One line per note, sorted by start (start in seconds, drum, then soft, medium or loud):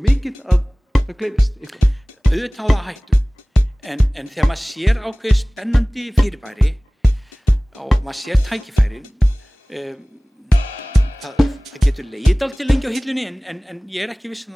0.07 kick loud
0.07 closed hi-hat medium
0.35 closed hi-hat soft
0.51 kick medium
0.51 closed hi-hat medium
0.95 kick medium
0.95 cross-stick loud
0.95 closed hi-hat medium
1.22 closed hi-hat soft
1.38 kick medium
1.38 closed hi-hat medium
1.64 closed hi-hat soft
1.81 kick loud
1.81 closed hi-hat medium
2.09 closed hi-hat medium
2.25 kick medium
2.25 cross-stick medium
2.25 closed hi-hat medium
2.52 closed hi-hat soft
2.68 kick loud
2.68 cross-stick loud
2.68 closed hi-hat medium
2.96 closed hi-hat soft
3.13 kick medium
3.13 closed hi-hat medium
3.38 closed hi-hat soft
3.56 kick loud
3.56 closed hi-hat medium
3.83 closed hi-hat medium
3.99 kick medium
3.99 closed hi-hat medium
4.26 closed hi-hat soft
4.43 kick medium
4.43 cross-stick loud
4.43 closed hi-hat medium
4.69 closed hi-hat soft
4.87 kick medium
4.87 closed hi-hat medium
5.13 closed hi-hat soft
5.29 kick loud
5.29 closed hi-hat medium
5.57 closed hi-hat soft
5.73 kick medium
5.73 cross-stick medium
5.73 closed hi-hat medium
6.00 closed hi-hat soft
6.18 kick loud
6.18 cross-stick loud
6.18 closed hi-hat medium
6.46 closed hi-hat soft
6.61 kick medium
6.61 closed hi-hat medium
7.05 kick loud
7.05 closed hi-hat medium
7.32 closed hi-hat soft
7.47 kick medium
7.47 closed hi-hat medium
7.75 closed hi-hat soft
7.91 kick loud
7.91 cross-stick loud
7.91 closed hi-hat medium
8.18 closed hi-hat soft
8.35 kick medium
8.35 open hi-hat medium
8.60 closed hi-hat soft
8.76 kick loud
8.76 closed hi-hat medium
9.04 closed hi-hat soft
9.21 kick medium
9.21 open hi-hat medium
10.51 kick loud
10.51 crash medium
10.51 cabasa medium
10.79 closed hi-hat medium
10.95 kick loud
10.95 closed hi-hat medium
10.95 cabasa medium
11.21 closed hi-hat soft
11.21 cabasa medium
11.39 kick loud
11.39 snare loud
11.39 closed hi-hat medium
11.65 closed hi-hat soft
11.65 cabasa medium
11.81 kick medium
11.81 closed hi-hat medium
11.81 cabasa medium
12.25 kick loud
12.25 closed hi-hat loud
12.25 cabasa medium
12.53 closed hi-hat soft
12.68 kick medium
12.68 snare medium
12.68 closed hi-hat medium
12.68 cabasa soft
12.95 closed hi-hat soft
12.95 cabasa medium